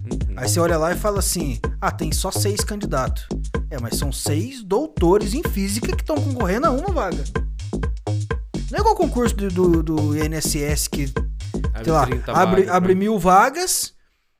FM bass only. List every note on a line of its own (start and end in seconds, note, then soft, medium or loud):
0.11 0.25 G#1 loud
0.45 0.62 G#2 loud
0.93 1.10 F#1 loud
1.40 1.57 G#1 loud
1.64 1.89 G#1 loud
1.88 1.97 G#2 medium
2.02 2.16 G#1 loud
2.35 2.52 G#2 medium
2.83 3.00 F#1 loud
3.31 3.48 G#1 loud
3.55 3.80 G#1 loud
3.78 3.87 G#2 medium
3.92 4.06 G#1 loud
4.26 4.43 G#2 loud
5.21 5.38 G#1 loud
5.45 5.70 G#1 loud
5.69 5.78 G#2 medium
5.83 5.97 G#1 loud
6.16 6.33 G#2 loud
6.64 6.81 F#1 loud
7.12 7.29 G#1 loud
7.35 7.61 G#1 loud
7.59 7.68 G#2 medium
7.73 7.87 G#1 loud
8.07 8.24 G#2 loud
8.54 8.71 F#1 loud
9.02 9.19 G#1 loud
9.26 9.51 G#1 loud
9.50 9.59 G#2 medium
9.64 9.78 G#1 loud
9.97 10.14 G#2 loud
10.45 10.62 F#1 loud
10.93 11.10 G#1 loud
11.16 11.42 G#1 loud
11.40 11.49 G#2 medium
11.54 11.68 G#1 loud
11.88 12.05 G#1 medium
12.36 12.39 G#1 medium